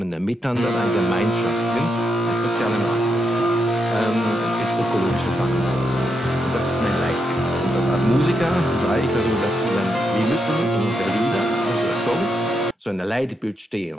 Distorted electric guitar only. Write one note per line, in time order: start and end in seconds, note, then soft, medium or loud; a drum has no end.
0.56 1.12 A#2 medium
0.85 1.97 F3 medium
1.13 1.68 A#2 medium
1.41 2.26 A#3 medium
1.69 2.82 A#2 medium
1.98 3.11 F3 medium
2.27 3.66 A#3 medium
2.55 3.97 C#4 medium
2.83 3.39 A#2 medium
3.12 4.24 F3 medium
3.40 3.95 A#2 medium
3.67 4.52 A#3 medium
3.97 5.10 A#2 medium
4.25 5.39 F3 medium
4.54 5.10 A#3 medium
4.81 5.10 C#4 medium
5.10 6.52 F2 medium
5.39 6.52 F3 medium
5.67 6.23 C3 medium
5.96 6.79 A3 medium
6.24 7.66 C3 medium
6.52 7.64 F3 medium
6.81 8.21 A3 medium
7.09 8.51 C4 medium
7.37 8.79 F2 medium
7.65 8.78 F3 medium
7.93 8.50 C3 medium
8.22 9.06 A3 medium
8.51 9.62 C3 medium
8.79 9.63 F3 medium
9.08 9.64 A3 medium
9.36 9.64 C4 medium
9.63 10.19 A#2 medium
9.63 10.20 F3 medium
9.63 10.21 A#3 medium
9.63 10.22 C#4 medium
10.20 10.47 A#2 medium
10.20 10.37 F3 medium
10.20 10.36 A#3 medium
10.20 10.34 C#4 medium
10.34 10.48 F3 soft
10.34 10.50 A#3 medium
10.34 10.50 C#4 medium
10.48 10.91 A#2 medium
10.48 10.63 F3 medium
10.48 10.61 A#3 medium
10.48 10.61 C#4 medium
10.62 muted distorted electric guitar stroke soft
10.91 11.06 F3 soft
10.91 11.06 A#3 medium
10.91 11.07 C#4 medium
11.05 11.31 A#2 medium
11.05 11.20 F3 medium
11.05 11.19 A#3 medium
11.05 11.18 C#4 medium
11.19 muted distorted electric guitar stroke soft
11.32 11.61 A#2 medium
11.32 11.62 F3 medium
11.32 11.62 A#3 medium
11.32 11.63 C#4 medium
11.62 11.89 A#2 medium
11.62 11.78 F3 medium
11.62 11.76 A#3 medium
11.62 11.75 C#4 medium
11.76 11.91 F3 medium
11.76 11.91 A#3 medium
11.76 11.92 C#4 medium
11.90 12.45 A#2 medium
11.90 12.47 F3 medium
11.90 12.47 A#3 medium
11.90 12.48 C#4 medium
12.47 12.71 A#2 medium
12.47 12.63 F3 medium
12.47 12.61 A#3 medium
12.47 12.59 C#4 medium
12.60 12.71 F3 medium
12.60 12.71 A#3 medium
12.60 12.71 C#4 medium